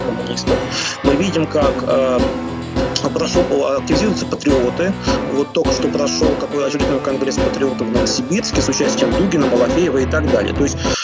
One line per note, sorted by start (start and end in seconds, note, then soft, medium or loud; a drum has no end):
0.00 0.43 B1 medium
0.00 0.46 B2 medium
0.00 0.47 F#3 loud
0.00 0.47 B3 loud
0.00 0.33 F#4 medium
0.00 0.33 B4 medium
0.00 0.33 F#5 medium
0.19 tambourine medium
0.33 tambourine medium
0.46 0.74 E1 loud
0.46 0.75 E2 medium
0.46 0.75 B2 medium
0.46 0.76 E3 loud
0.46 0.90 G#4 loud
0.46 0.90 B4 loud
0.46 0.90 E5 loud
0.46 kick loud
0.46 snare loud
0.46 crash loud
0.62 tambourine soft
0.76 muted overdriven electric guitar stroke medium
0.76 muted picked electric bass stroke soft
0.76 tambourine medium
0.91 tambourine soft
1.02 1.17 G#4 medium
1.02 1.18 B4 medium
1.02 1.18 E5 loud
1.02 kick loud
1.02 snare loud
1.02 open hi-hat medium
1.02 tambourine loud
1.16 1.72 G1 medium
1.16 1.75 G2 loud
1.16 1.76 D3 medium
1.16 1.76 G3 medium
1.16 1.52 G4 medium
1.16 1.52 D5 medium
1.16 1.53 G5 medium
1.16 tambourine soft
1.33 tambourine soft
1.60 1.75 G4 medium
1.60 1.76 D5 medium
1.60 1.76 G5 medium
1.60 kick loud
1.60 snare loud
1.60 open hi-hat medium
1.74 1.90 E1 medium
1.74 1.91 E2 medium
1.74 1.90 B2 medium
1.74 2.10 G#4 medium
1.74 2.10 B4 medium
1.74 2.11 E5 medium
1.74 tambourine soft
1.89 2.44 E2 medium
1.89 2.47 E3 medium
1.89 2.47 B3 medium
1.89 2.48 E4 loud
1.89 tambourine medium
2.04 tambourine soft
2.18 2.61 G#4 medium
2.18 2.62 B4 medium
2.18 2.62 E5 loud
2.18 kick loud
2.18 snare loud
2.18 open hi-hat medium
2.18 tambourine loud
2.48 3.01 E1 loud
2.48 3.04 E2 medium
2.48 3.04 B2 medium
2.48 3.05 E3 loud
2.48 tambourine medium
2.62 tambourine medium
2.74 3.18 G#4 loud
2.74 3.19 B4 loud
2.74 3.19 E5 loud
2.74 kick loud
2.74 snare loud
2.74 open hi-hat medium
2.91 tambourine soft
3.05 3.18 E1 medium
3.05 3.20 E2 medium
3.05 3.18 B2 medium
3.05 tambourine medium
3.19 3.46 B1 medium
3.19 3.47 B2 medium
3.19 3.48 F#3 medium
3.19 3.48 B3 loud
3.19 tambourine soft
3.33 3.76 G#4 medium
3.33 3.77 B4 medium
3.33 3.77 E5 loud
3.33 kick loud
3.33 snare loud
3.33 open hi-hat medium
3.33 tambourine loud
3.48 muted overdriven electric guitar stroke medium
3.48 muted picked electric bass stroke soft
3.48 tambourine soft
3.62 tambourine soft
3.77 4.17 E1 loud
3.77 4.19 E2 medium
3.77 4.20 B2 loud
3.77 4.20 E3 loud
3.89 4.33 G#4 medium
3.89 4.33 B4 medium
3.89 4.34 E5 loud
3.89 kick loud
3.89 snare loud
3.89 open hi-hat medium
4.06 tambourine soft
4.19 4.33 E1 medium
4.19 4.33 E2 medium
4.19 4.35 B2 medium
4.19 4.47 B5 medium
4.19 tambourine medium
4.34 muted picked electric bass stroke soft
4.34 muted overdriven electric guitar stroke medium
4.34 tambourine soft
4.47 5.03 B1 medium
4.47 5.05 B2 medium
4.47 5.06 F#3 loud
4.47 5.06 B3 loud
4.47 4.92 F#4 medium
4.47 4.91 B4 medium
4.47 4.75 F#5 loud
4.47 4.75 G#5 medium
4.47 kick loud
4.47 snare loud
4.47 open hi-hat medium
4.47 tambourine loud
4.77 5.04 F#5 medium
4.93 tambourine medium
5.05 5.33 D2 loud
5.05 5.35 D3 medium
5.05 5.35 A3 medium
5.05 5.49 D4 loud
5.05 5.35 D4 loud
5.05 5.49 A4 loud
5.05 5.50 D5 loud
5.05 kick loud
5.05 snare loud
5.05 open hi-hat medium
5.35 muted picked electric bass stroke soft
5.35 muted overdriven electric guitar stroke medium
5.35 tambourine medium
5.50 tambourine soft
5.63 5.78 D4 medium
5.63 5.79 A4 medium
5.63 5.79 D5 loud
5.63 kick loud
5.63 snare loud
5.63 open hi-hat medium
5.63 tambourine loud
5.78 6.32 E2 loud
5.78 6.35 E3 medium
5.78 6.36 B3 loud
5.78 6.36 E4 loud
5.78 6.14 E4 medium
5.78 6.14 B4 medium
5.78 6.15 E5 medium
5.78 tambourine soft
5.94 tambourine soft
6.23 6.38 E4 medium
6.23 6.38 B4 medium
6.23 6.38 E5 medium
6.23 kick loud
6.23 snare loud
6.23 open hi-hat medium
6.36 6.50 D2 medium
6.36 6.51 D3 medium
6.36 6.51 A3 medium
6.36 6.71 D4 medium
6.36 6.72 A4 medium
6.36 6.72 D5 loud
6.36 tambourine soft
6.51 7.05 D3 medium
6.51 7.08 D4 loud
6.51 7.08 A4 medium
6.51 7.09 D5 loud
6.51 tambourine medium
6.67 tambourine soft
6.79 7.22 D4 medium
6.79 7.23 A4 medium
6.79 kick loud
6.79 snare loud
6.79 open hi-hat medium
6.79 tambourine loud
7.09 7.62 D2 medium
7.09 7.66 D3 medium
7.09 7.66 A3 loud
7.09 7.67 D4 medium
7.09 tambourine medium
7.23 tambourine medium
7.37 7.80 D4 loud
7.37 7.81 A4 loud
7.37 7.81 D5 loud
7.37 kick loud
7.37 snare loud
7.37 open hi-hat medium
7.53 tambourine soft
7.66 7.80 D2 medium
7.66 7.81 D3 medium
7.66 7.80 A3 medium
7.66 tambourine medium
7.81 8.08 A2 medium
7.81 8.09 A3 medium
7.81 8.09 E4 medium
7.81 8.10 A4 medium
7.95 8.39 D4 medium
7.95 8.39 A4 medium
7.95 8.39 D5 medium
7.95 kick medium
7.95 snare loud
7.95 open hi-hat medium
7.95 tambourine loud
8.10 muted picked electric bass stroke soft
8.10 muted overdriven electric guitar stroke medium
8.10 tambourine soft
8.25 tambourine soft
8.39 8.53 D2 medium
8.39 8.53 D3 loud
8.39 8.53 A3 loud
8.39 tambourine soft
8.53 8.80 G#2 loud
8.53 8.82 G#3 medium
8.53 8.97 D4 medium
8.53 8.82 D#4 loud
8.53 8.82 G#4 medium
8.53 8.97 A4 medium
8.53 8.97 D5 loud
8.53 kick loud
8.53 snare medium
8.53 tambourine soft
8.69 tambourine soft
8.82 8.96 A2 medium
8.82 8.96 A3 medium
8.82 8.96 E4 loud
8.82 snare medium
8.82 tambourine medium
8.97 9.37 D2 loud
8.97 9.39 D3 medium
8.97 9.40 A3 medium
8.97 9.40 D4 loud
8.97 snare medium
9.11 9.55 D4 medium
9.11 9.55 A4 medium
9.11 9.55 D5 loud
9.11 kick loud
9.11 snare medium
9.11 tambourine loud
9.27 tambourine soft
9.40 9.68 E2 medium
9.40 9.67 E3 medium
9.40 9.68 B3 loud
9.40 9.69 E4 medium
9.40 snare loud
9.40 tambourine medium
9.54 snare medium
9.54 tambourine medium
9.67 9.97 E1 medium
9.67 9.97 E3 medium
9.67 9.99 G#3 medium
9.67 10.00 B3 loud
9.67 10.12 E4 loud
9.67 10.12 G#4 loud
9.67 10.12 B4 loud
9.67 kick loud
9.67 snare loud
9.67 floor tom medium
9.71 10.01 E4 medium
9.98 10.26 E1 medium
9.98 10.26 E3 medium
9.98 10.28 G#3 medium
9.98 10.28 B3 medium
9.98 10.29 E4 medium
9.98 floor tom medium
10.26 10.55 B1 medium
10.26 10.54 E3 medium
10.26 10.56 G#3 medium
10.26 10.57 B3 medium
10.26 10.70 E4 medium
10.26 10.70 G#4 medium
10.26 10.71 D5 medium
10.26 snare loud
10.26 floor tom medium
10.30 10.58 E4 loud
10.55 10.84 E1 medium
10.55 10.94 E3 medium
10.55 10.70 G#3 medium
10.55 10.69 B3 medium
10.55 10.69 E4 medium
10.55 kick medium
10.55 floor tom medium
10.70 muted overdriven electric guitar stroke medium
10.83 10.94 E1 medium
10.83 10.94 E4 medium
10.83 10.94 G#4 medium
10.83 10.94 D5 medium
10.83 kick loud
10.83 snare loud
10.83 floor tom medium